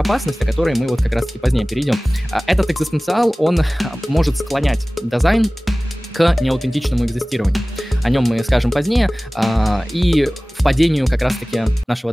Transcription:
0.05 snare, closed hi-hat
0.18 closed hi-hat
0.28 closed hi-hat, high bongo
0.41 kick, closed hi-hat, high bongo
0.52 closed hi-hat
0.65 closed hi-hat, high bongo
0.75 closed hi-hat
0.88 closed hi-hat, high bongo
0.98 kick, closed hi-hat
1.12 closed hi-hat
1.19 closed hi-hat, high bongo
1.27 closed hi-hat
1.29 closed hi-hat
1.45 kick, closed hi-hat
1.59 closed hi-hat, high bongo
1.69 closed hi-hat
1.82 closed hi-hat
1.93 snare, closed hi-hat
2.05 kick, closed hi-hat
2.16 closed hi-hat
2.29 closed hi-hat
2.39 closed hi-hat
2.52 kick, closed hi-hat
2.63 closed hi-hat, high bongo
2.69 closed hi-hat
2.76 closed hi-hat, high bongo
2.81 closed hi-hat
2.86 closed hi-hat
3.00 closed hi-hat
3.10 closed hi-hat, high bongo
3.23 closed hi-hat
3.33 closed hi-hat
3.46 closed hi-hat, high bongo
3.56 kick, closed hi-hat
3.70 closed hi-hat
3.80 snare, closed hi-hat
3.93 closed hi-hat
4.04 closed hi-hat, high bongo
4.16 kick, closed hi-hat, high bongo
4.27 closed hi-hat
4.40 high bongo
4.50 closed hi-hat
4.63 kick, closed hi-hat, high bongo
4.69 closed hi-hat
4.74 closed hi-hat
4.80 closed hi-hat
4.87 closed hi-hat
4.97 closed hi-hat, high bongo
5.20 kick, closed hi-hat
5.34 closed hi-hat, high bongo
5.44 closed hi-hat
5.57 closed hi-hat
5.67 kick, snare, closed hi-hat
5.81 closed hi-hat
5.91 closed hi-hat
6.04 closed hi-hat
6.14 closed hi-hat
6.27 kick, closed hi-hat
6.38 closed hi-hat, high bongo
6.51 closed hi-hat, high bongo
6.61 closed hi-hat
6.74 closed hi-hat
6.85 kick, closed hi-hat, high bongo
6.98 closed hi-hat
7.08 closed hi-hat
7.21 closed hi-hat, high bongo
7.32 closed hi-hat
7.44 kick, closed hi-hat
7.55 snare, closed hi-hat
7.68 closed hi-hat
7.79 closed hi-hat, high bongo
7.91 kick, closed hi-hat, high bongo
8.02 closed hi-hat
8.15 high bongo
8.25 closed hi-hat
8.39 closed hi-hat, high bongo
8.49 kick, closed hi-hat
8.62 closed hi-hat
8.72 closed hi-hat, high bongo
8.85 closed hi-hat
8.95 kick, closed hi-hat
9.09 closed hi-hat, high bongo
9.19 closed hi-hat
9.32 closed hi-hat
9.42 snare, closed hi-hat
9.55 kick, closed hi-hat
9.66 closed hi-hat
9.89 closed hi-hat
10.02 kick, closed hi-hat
10.13 closed hi-hat, high bongo
10.26 closed hi-hat, high bongo
10.36 closed hi-hat
10.49 closed hi-hat
10.59 kick, closed hi-hat
10.73 closed hi-hat
10.83 closed hi-hat
10.96 closed hi-hat
11.06 kick, closed hi-hat
11.20 closed hi-hat
11.30 snare, closed hi-hat
11.53 closed hi-hat, high bongo
11.66 kick, closed hi-hat, high bongo
11.77 closed hi-hat

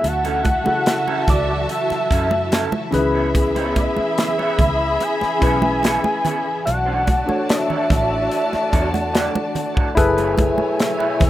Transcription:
Already playing: E4
0.04 D2 E3 F#3 F#4 E5 F#5 A5, muted clean electric guitar stroke, closed hi-hat, muted conga
0.24 F#3 C#4 E4 A4, closed hi-hat, muted conga
0.45 muted clean electric guitar stroke, kick, closed hi-hat, high conga
0.64 C#3 E4 F#4 A4, muted clean electric guitar stroke, muted fingered electric bass stroke, high conga
0.86 muted clean electric guitar stroke, snare, closed hi-hat, muted conga
1.07 F#3 C#4 E4 A4, muted conga
1.27 C#2 D5, muted clean electric guitar stroke, kick, closed hi-hat, high conga, low conga
1.49 muted clean electric guitar stroke
1.69 E5, muted clean electric guitar stroke, closed hi-hat
1.90 muted fingered electric bass stroke, muted clean electric guitar stroke, snare, muted conga
2.11 F#2 F#3 C#4 E4 A4, kick, closed hi-hat
2.31 high conga
2.51 F#3 C#4 E4 A4, snare, closed hi-hat, muted conga
2.72 muted conga, high conga
2.91 C#2 B3 C#4 D#4 G#4 B4 E5 B5, muted clean electric guitar stroke, closed hi-hat, low conga
2.98 E4
3.14 B3 E4 G#4 C#5
3.35 muted clean electric guitar stroke, kick, closed hi-hat, muted conga
3.55 B3 E4 G#4 C#5, closed hi-hat, muted conga
3.76 E5, muted clean electric guitar stroke, kick, closed hi-hat, high conga
3.97 muted fingered electric bass stroke, muted clean electric guitar stroke, high conga
4.18 muted clean electric guitar stroke, snare, closed hi-hat
4.38 B3 E4 G#4 C#5, muted conga
4.59 C#2 C#4, muted clean electric guitar stroke, kick, closed hi-hat, high conga, low conga
4.81 muted clean electric guitar stroke
5.00 G#5, muted clean electric guitar stroke, closed hi-hat, muted conga
5.21 muted clean electric guitar stroke, muted fingered electric bass stroke, snare, muted conga
5.39 B1 B3 C#4 E4 G#4 B4 C#5, kick, closed hi-hat
5.62 muted clean electric guitar stroke, high conga
5.83 B3 E4 G#4 C#5, snare, closed hi-hat, muted conga
6.04 muted clean electric guitar stroke, muted conga, high conga
6.24 B3 E4 G#4 C#5, closed hi-hat, low conga
6.44 muted clean electric guitar stroke
6.65 B1 A3 D4 F#4 D5 F#5 A5, muted clean electric guitar stroke, closed hi-hat, muted conga
6.86 A3 D4 F#4 C#5
7.06 muted clean electric guitar stroke, kick, closed hi-hat, high conga
7.26 D4 F#4 A4 C#5, muted clean electric guitar stroke, muted fingered electric bass stroke, high conga
7.49 E5, muted clean electric guitar stroke, snare, closed hi-hat, muted conga
7.69 A3 D4 F#4 C#5, low conga
7.90 A1, muted clean electric guitar stroke, kick, snare, closed hi-hat, high conga, low conga
8.11 muted clean electric guitar stroke
8.31 muted clean electric guitar stroke, closed hi-hat
8.52 muted clean electric guitar stroke, muted fingered electric bass stroke, snare, muted conga
8.72 E2 A3 D4 F#4 C#5 A5, kick, closed hi-hat
8.92 F#5, muted clean electric guitar stroke, closed hi-hat, high conga
9.13 A3 D4 F#4 C#5 D5, snare, closed hi-hat, muted conga
9.35 muted conga, high conga
9.55 muted clean electric guitar stroke, closed hi-hat, low conga
9.75 A3 D4 F#4 C#5, kick
9.95 F#1 B2 F#3 E4 G#4 A4 B4 C#5 G#5, muted clean electric guitar stroke, kick, closed hi-hat, muted conga
10.17 A3 E4 G#4 B4, closed hi-hat, muted conga
10.38 muted clean electric guitar stroke, kick, closed hi-hat, high conga
10.42 E5
10.58 muted clean electric guitar stroke, muted fingered electric bass stroke, high conga
10.78 muted clean electric guitar stroke, snare, closed hi-hat
10.98 A3 E4 G#4 B4, muted conga
11.20 E1, muted clean electric guitar stroke, kick, snare, closed hi-hat, high conga, low conga

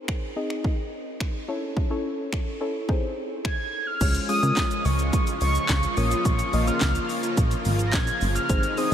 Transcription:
0.08 finger snap, kick
0.36 C4 D#4 G#4 D#5
0.50 finger snap
0.64 kick
1.20 finger snap, kick
1.48 C#4 E4 A4 C#5
1.77 kick
1.90 C#4 E4 A4 C#5
2.33 finger snap, kick
2.60 C#4 E4 A4 C#5
2.88 C4 D#4 G#4 C5, kick
3.45 G#6, finger snap, kick
3.87 F6
4.01 C#2 C#3 F3 G#3 C#4 F4 G#4 C#5, kick, closed hi-hat, crash, shaker
4.15 closed hi-hat, shaker
4.29 G#3 C#4 F4 G#4 C#5 D#6, open hi-hat, shaker
4.43 C#3 G#3 C#4 F4 G#4 A#4, closed hi-hat, shaker
4.57 kick, snare, clap, closed hi-hat, shaker
4.71 closed hi-hat, shaker
4.85 C#2 C#6, open hi-hat, shaker
4.99 closed hi-hat, shaker
5.13 kick, closed hi-hat, shaker
5.27 closed hi-hat, shaker
5.41 C#2 C#6, open hi-hat, shaker
5.55 closed hi-hat, shaker
5.69 C#2, kick, snare, clap, closed hi-hat, shaker
5.83 closed hi-hat, shaker
5.97 A#1 A#3 C#4 F4 A#4 C#5 D#6, open hi-hat, shaker
6.11 closed hi-hat, shaker
6.25 A#1 C#6, kick, closed hi-hat, shaker
6.39 closed hi-hat, shaker
6.53 A#1 A#3 C#4 F4 A#4 D#5, open hi-hat, shaker
6.67 A#3 C#4 F4 A#4 C#5 F6, closed hi-hat, shaker
6.81 C#2, kick, snare, clap, closed hi-hat, shaker
6.95 closed hi-hat, shaker
7.09 open hi-hat, shaker
7.23 closed hi-hat, shaker
7.37 A#1, kick, closed hi-hat, shaker
7.51 closed hi-hat, shaker
7.65 G#1, open hi-hat, shaker
7.79 closed hi-hat, shaker
7.87 A#6
7.93 A#1 G#6, kick, snare, clap, closed hi-hat, shaker
8.07 closed hi-hat, shaker
8.21 G1, open hi-hat, shaker
8.35 F6, closed hi-hat, shaker
8.49 G#1 C3 D#3 G#3 C4 D#4 G#4 C5, kick, closed hi-hat, shaker
8.63 closed hi-hat, shaker
8.77 G#3 C4 D#4 G#4 C5 D#6, open hi-hat, shaker

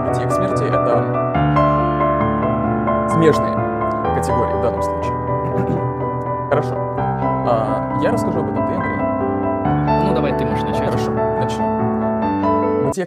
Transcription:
Already playing: E2 B2 C3 D4 F#4 E5 F#5 D6
0.07 B2 F#4
0.30 D4 E5 D6
0.51 B2 D6
0.72 D4 E5 D6
0.92 B2 F#4
1.14 E5 D6
1.34 D2 F5
1.56 D4 E5 C6
1.78 F4
2.00 D4 E5 C6
2.20 A2 C6
2.42 B2 E5 C6
2.63 A2 F4
2.87 D4 E5 C6
3.11 A2 C6
3.33 D4 E5 C6
3.57 A2 F4
3.81 E5 C6
4.04 E2 G5
4.29 D4 D5 B5
4.53 G4
4.77 D4 D5 B5
5.02 B2 B5
5.27 C3 D5 B5
5.51 B2 G4
5.76 D4 D5 B5
6.00 B2 B5
6.26 D4 D5 B5
6.51 B2 G4
6.75 D5 B5
6.97 C2 G5
7.22 C4 E5 B5
7.44 D4 G4
7.68 C4 E5 B5
7.90 G2 B5
8.12 A2 E5 B5
8.34 G2 G4
8.56 C4 E5 B5
8.77 G2 B5 C6 G6
8.84 B6
8.99 C4 E5 B5
9.20 G2 G4
9.43 E5 B5
9.65 D2 F#5
9.87 A3 E5 A5
10.09 B3 F#4
10.30 A3 E5 A5
10.51 A2 A5
10.73 B2 E5 A5
10.95 A2 F#4
11.17 A3 E5 A5
11.37 A2 A5
11.59 A3 E5 A5
11.79 A2 F#4
12.01 E5 A5
12.22 G2 A5
12.43 A3 E5 B5
12.63 B3 A4
12.84 A3 E5 B5

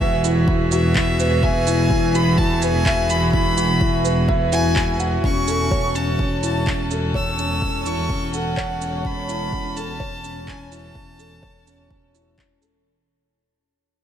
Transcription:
Already playing: E1 E3 B3 E4 F#4 G#4 B4 E5
0.00 E5, kick
0.24 E4, shaker
0.48 E4, kick
0.72 F#4 E5, shaker
0.95 E4, kick, clap
1.20 B4, shaker
1.43 E5 G#5, kick
1.67 E4, shaker
1.91 E4, kick
2.14 F#4 B5, shaker
2.38 E4 A5, kick
2.62 B4 G#5, shaker
2.86 E5, kick, clap
3.10 E4 B5, shaker
3.33 E4 B5, kick
3.57 F#4, shaker
3.81 E4, kick
4.04 B4, shaker
4.28 E5, kick
4.52 E4 G#5, shaker
4.76 E4, kick, clap
5.00 F#5, shaker
5.24 E1 C#4 C#6, kick
5.48 A4, shaker
5.64 A4
5.71 C#5, kick
5.95 C#4 A5, shaker
6.19 C#4, kick
6.43 E4 A5, shaker
6.67 C#4, kick, clap
6.91 A4, shaker
7.14 C#5 E6, kick
7.38 C#4, shaker
7.62 C#4, kick
7.86 E4 C#6, shaker
8.10 C#4, kick
8.33 A4 F#5, shaker
8.57 C#5, kick, clap
8.81 C#4, shaker
9.05 C#4 B5, kick
9.29 E4, shaker
9.53 C#4, kick
9.77 A4 A5, shaker
10.00 C#5, kick
10.24 C#4, shaker
10.48 C#4 G#5, kick, clap
10.71 E4 A5, shaker
10.95 C#4, kick
11.19 A4, shaker
11.43 C#5, kick
11.66 C#4, shaker
11.90 C#4, kick
12.14 E4, shaker
12.38 C#4, kick, clap
12.62 A4, shaker

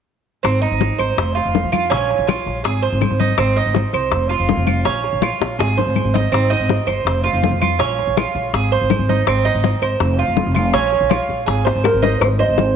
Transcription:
0.43 G#1 C4, high bongo, high conga, claves
0.62 D#4, high bongo, high conga
0.71 G#1
0.81 high bongo, high conga
0.98 G#1 C5, high bongo, high conga, claves
1.18 F1, high bongo, high conga
1.35 F4, high bongo, high conga
1.45 F1
1.55 high bongo, low bongo, high conga
1.64 F2
1.72 F4, high conga, claves
1.90 A#1 C#4, high bongo, high conga
2.10 high bongo, high conga
2.19 A#1
2.27 F4, high bongo, high conga, claves
2.46 A#1, high bongo, high conga
2.64 G#1 G#4, high bongo, high conga
2.82 C5, high bongo, high conga
2.92 G#1
3.01 high bongo, low bongo, high conga, claves
3.11 G#1
3.20 D#4, high conga
3.38 G#1 C4, high bongo, claves
3.57 D#4, high bongo, high conga
3.66 G#1
3.75 high bongo, high conga
3.93 C2 C5, high bongo, high conga, claves
4.12 F1, high bongo, high conga
4.29 F4, high bongo, high conga
4.40 F1
4.49 high bongo, low bongo, high conga
4.57 F1
4.67 F4, high conga, claves
4.85 A#1 C#4, high bongo, high conga
5.04 high bongo, high conga
5.13 A#1
5.22 F4, high bongo, high conga, claves
5.40 A#1, high bongo, high conga
5.59 G#1 G#4, high bongo, high conga
5.77 C5, low bongo, high conga
5.86 G#1
5.96 high conga, claves
6.05 G#1
6.14 D#4, low bongo, high conga
6.32 G#1 C4, high bongo, high conga, claves
6.50 D#4, high bongo, high conga
6.60 G#1
6.69 high bongo, high conga
6.87 G1 C5, high bongo, high conga, claves
7.05 F1, high bongo, high conga
7.24 F4, high bongo, high conga
7.33 F1
7.43 high bongo, low bongo, high conga
7.51 F2
7.61 F4, high conga, claves
7.79 A#1 C#4, high bongo, high conga
7.99 high bongo, high conga
8.07 A#1
8.17 F4, high bongo, high conga, claves
8.35 A#1, high bongo, high conga
8.53 G#1 G#4, high bongo, high conga
8.72 C5, high bongo, high conga
8.81 G#1
8.90 high bongo, low bongo, high conga, claves
8.99 G#1
9.09 D#4, high conga
9.27 G#1 C4, high bongo, high conga, claves
9.45 D#4, high bongo, high conga
9.55 G#1
9.64 high bongo, high conga
9.82 G#1 C5, high bongo, high conga, claves
10.00 F1, high bongo, high conga
10.18 F4, high bongo, high conga
10.28 F1
10.37 high bongo, low bongo, high conga
10.46 F1
10.55 F4, high conga, claves
10.74 A#1 C#4, high bongo, high conga
10.92 high bongo, high conga
11.01 A#1
11.09 F4, high bongo, high conga, claves
11.29 A#1, high bongo, high conga
11.46 G#1 G#4, high bongo, high conga
11.65 C5, high bongo, high conga
11.75 G#1
11.84 A#4, high bongo, high conga, claves
11.94 G#1
12.02 D#4 C5, low bongo, high conga
12.21 G#1 C5, high bongo, high conga, claves
12.39 C5 D#5, high bongo, high conga
12.48 G#1
12.58 high bongo, high conga

